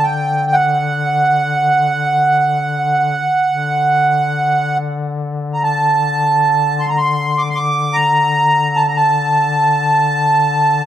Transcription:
Already playing: D3
0.03 G5
0.47 G5
0.53 F#5
3.49 D3
5.54 A#5
5.63 A5
6.80 C6
6.89 A#5
6.97 C6
7.38 D6
7.50 C6
7.55 D6
7.93 A#5
8.76 A5
8.87 A#5
8.96 A5

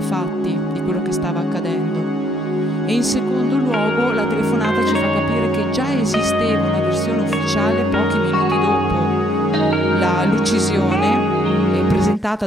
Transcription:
Already playing: D#3 G#3 C#4 F#4
3.74 F#2 A#4
4.65 C5
4.87 D#4
4.95 C#5
6.14 D#5
6.41 A#4
7.33 C#5
7.94 A#4
8.33 F#4
8.52 G#4
9.54 D#4
9.73 A#4
10.92 G#4
11.46 F#3

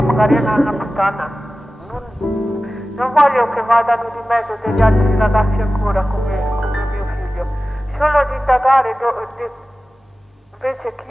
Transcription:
Already playing: B2 D3 G3 A3
0.00 B3 F#4
2.21 G3 A3 E4
4.66 G2
4.72 G3
4.78 G1 A3
4.85 B3
4.91 F#4
6.17 A4
6.24 D5
6.33 F#5
6.41 A5
6.52 D6
6.63 F#6
6.74 A6

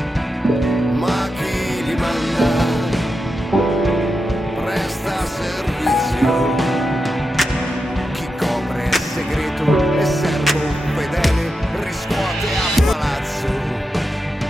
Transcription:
0.45 B2 B3 D4
0.49 A4 C#5
2.39 B2 B3 D4 A4 D5
3.52 G3 D4 F4
3.57 G#4 B4
5.86 G#5
6.21 C3 C4 D4 E5
6.26 E4 B4
7.40 clap
8.94 clap
9.68 D3 D4 E4
9.72 F#4 C#5
10.48 clap
11.24 kick, snare, reverse cymbal
12.77 B1 B2 B3 D4 A4 C#5, kick, crash

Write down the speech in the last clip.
Ma chi li manda? Presta servizio. È segreto e servo fedele riscuote a palazzo.